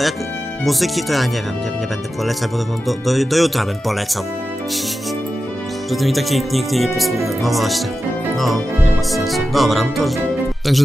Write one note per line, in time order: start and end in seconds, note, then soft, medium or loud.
0.00 0.13 E2 medium
0.00 0.11 G3 medium
0.00 0.14 G3 soft
0.00 0.14 C4 soft
0.00 0.16 G4 medium
0.00 0.15 C5 soft
0.00 0.16 C5 medium
0.15 0.78 E2 soft
0.15 0.78 A3 soft
0.15 0.78 C#4 soft
0.15 0.82 E4 medium
0.15 0.79 A4 soft
0.15 0.58 G5 medium
0.59 0.75 A3 medium
0.59 0.67 F#5 medium
0.79 1.43 D2 soft
0.79 1.43 A3 soft
0.79 1.43 D4 soft
0.79 1.44 A4 medium
0.79 1.43 A4 soft
0.79 1.03 E5 medium
1.01 1.24 F#5 medium
1.23 1.40 A3 medium
1.23 1.47 D5 medium
1.43 2.08 E2 soft
1.43 2.09 G3 soft
1.43 2.09 B3 soft
1.43 2.09 E4 soft
1.43 2.10 G4 medium
1.43 1.88 E5 medium
1.88 2.06 G3 soft
1.88 2.03 D5 medium
2.04 2.12 D5 soft
2.09 2.76 D2 soft
2.09 2.76 A3 soft
2.09 2.77 D4 soft
2.09 2.77 F#4 soft
2.09 2.80 A4 soft
2.09 2.56 C5 soft
2.56 2.74 F#3 soft
2.56 2.81 A4 soft
2.78 4.11 G2 soft
2.78 4.11 B3 soft
2.78 4.12 D4 soft
2.78 3.48 G4 soft
2.78 4.12 G4 soft
2.78 3.43 B4 soft
3.25 3.42 B3 soft
3.47 3.73 D5 soft
3.71 3.92 E5 soft
3.93 4.11 B3 soft
3.93 4.15 F#5 soft
4.15 4.37 G2 medium
4.15 4.61 E4 medium
4.15 4.77 B4 soft
4.15 4.61 E5 medium
4.38 4.58 B3 soft
4.38 4.58 D4 soft
4.38 4.58 G4 soft
4.60 4.80 B3 soft
4.60 4.83 D4 medium
4.60 4.80 D4 soft
4.60 4.80 G4 soft
4.60 4.83 D5 medium
4.81 5.03 A2 medium
4.81 5.03 C4 medium
4.81 5.03 C5 medium
4.81 6.72 D5 medium
5.03 5.23 A3 soft
5.03 5.24 D4 medium
5.03 5.23 D4 soft
5.03 5.24 F#4 soft
5.03 5.24 D5 medium
5.25 5.46 A3 medium
5.25 5.45 A3 soft
5.25 5.45 D4 soft
5.25 5.45 F#4 soft
5.25 5.48 A4 medium
5.46 5.68 G2 medium
5.46 5.89 B3 medium
5.46 5.90 B4 medium
5.69 5.88 B3 soft
5.69 5.88 D4 soft
5.69 5.89 G4 soft
5.90 6.09 B3 soft
5.90 6.11 C4 medium
5.90 6.10 D4 soft
5.90 6.10 G4 soft
5.90 5.98 C5 medium
6.11 6.31 B3 soft
6.11 6.35 D4 medium
6.11 6.31 D4 soft
6.11 6.32 G4 soft
6.11 6.36 D5 medium
6.34 6.53 B3 soft
6.34 6.55 C4 medium
6.34 6.53 D4 soft
6.34 6.53 G4 medium
6.34 6.55 C5 medium
6.55 6.74 B3 soft
6.55 6.76 D4 medium
6.55 6.74 D4 soft
6.55 6.74 G4 medium
6.55 6.63 D5 medium
6.76 6.97 A1 medium
6.76 7.21 F#4 loud
6.76 7.37 C5 medium
6.76 7.18 F#5 medium
6.97 7.16 A3 soft
6.97 7.17 C4 soft
6.97 7.17 E4 medium
7.19 7.38 A3 soft
7.19 7.38 C4 medium
7.19 7.42 E4 medium
7.19 7.38 E4 medium
7.19 7.27 E5 medium
7.40 7.61 B1 medium
7.40 7.62 D4 loud
7.40 7.48 D5 medium
7.40 8.01 E5 medium
7.60 7.81 G#3 medium
7.60 7.81 B3 medium
7.60 7.81 E4 medium
7.60 7.69 E5 medium
7.81 8.02 G#3 soft
7.81 7.89 B3 medium
7.81 8.02 B3 medium
7.81 8.02 E4 medium
7.81 8.04 B4 medium
8.03 8.25 A1 medium
8.03 8.11 C4 loud
8.03 8.25 C5 medium
8.03 9.28 C5 medium
8.24 8.45 A3 medium
8.24 8.45 C4 medium
8.24 8.32 E4 medium
8.24 8.45 A4 medium
8.24 8.49 E5 medium
8.47 8.66 A3 medium
8.47 8.67 C4 medium
8.47 8.55 D4 medium
8.47 8.67 A4 medium
8.47 8.68 D5 medium
8.67 8.87 A3 medium
8.67 8.88 C4 medium
8.67 9.09 E4 loud
8.67 8.88 A4 medium
8.67 9.10 E5 medium
8.89 9.09 A3 medium
8.89 9.09 C4 medium
8.89 9.09 A4 medium
9.11 9.30 A3 medium
9.11 9.31 C4 medium
9.11 9.32 E4 loud
9.11 9.31 A4 medium
9.11 9.32 E5 medium
9.31 9.53 D2 medium
9.31 9.41 F#4 loud
9.31 9.91 A4 medium
9.31 9.40 F#5 medium
9.53 9.73 A3 medium
9.53 9.74 D4 loud
9.53 9.73 D4 medium
9.53 9.73 A4 medium
9.53 9.76 D5 medium
9.74 9.94 A3 medium
9.74 9.94 D4 medium
9.74 9.83 E4 loud
9.74 9.94 A4 medium
9.74 9.95 E5 medium
9.95 10.17 E2 medium
9.95 10.04 D4 loud
9.95 10.52 C5 medium
9.95 10.04 D5 medium
10.16 10.36 G3 medium
10.16 10.37 C4 medium
10.16 10.24 E4 loud
10.16 10.37 C5 medium
10.16 10.25 E5 medium
10.37 10.52 G3 medium
10.37 10.45 C4 medium
10.37 10.52 C4 medium
10.37 10.46 C5 medium
10.37 10.52 C5 medium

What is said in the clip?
jak muzyki to ja nie wiem, nie, nie będę polecał, bo do, do, do, do jutra bym polecał. Zatem i takiej nikt nie posłucha. jest właśnie. No, nie ma sensu. Dobra, no to Także